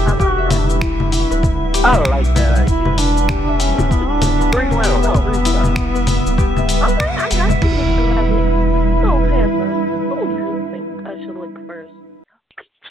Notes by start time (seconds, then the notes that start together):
Already playing: E1 G3 D4 E4 G4 B4 E5
0.07 low conga, shaker
0.20 E1 F#4 G4 F#5, kick, shaker
0.38 E5
0.51 E4, open hi-hat, low conga, shaker
0.59 D4
0.67 E4, shaker
0.81 E4, finger snap, kick, shaker
1.00 low conga
1.12 open hi-hat, shaker
1.31 D1 B4, shaker
1.43 kick, low conga, shaker
1.74 G4, open hi-hat, shaker
1.93 E5, low conga, shaker
2.05 B1, finger snap, kick, shaker
2.25 shaker
2.36 E4, open hi-hat, low conga, shaker
2.56 shaker
2.67 E1 B3 E4, kick, shaker
2.85 B4, low conga
2.98 D4, open hi-hat, shaker
3.17 shaker
3.29 G4, finger snap, kick, low conga, shaker
3.48 E5
3.60 C#4, open hi-hat, shaker
3.78 D1, low conga, shaker
3.91 B3 E4, kick, shaker
4.10 D4
4.22 open hi-hat, low conga, shaker
4.41 B4, shaker
4.53 C#4, finger snap, kick, shaker
4.71 low conga, shaker
4.83 E1 B3 G4, open hi-hat, shaker
5.02 E5, shaker
5.14 E1, kick, low conga, shaker
5.34 shaker
5.45 E4, open hi-hat, shaker
5.64 low conga, shaker
5.76 finger snap, kick, shaker
5.95 B4, shaker
6.07 open hi-hat, low conga, shaker
6.26 D1, shaker
6.38 G4, kick, shaker
6.57 E5, low conga, shaker
6.69 open hi-hat, shaker
6.88 B4, shaker
7.00 B4, finger snap, kick, low conga, shaker
7.19 E5, shaker
7.31 E1, open hi-hat, shaker
7.49 E5, low conga, shaker
7.62 E1 G3 D4 E4 B4, kick, floor tom, crash, impact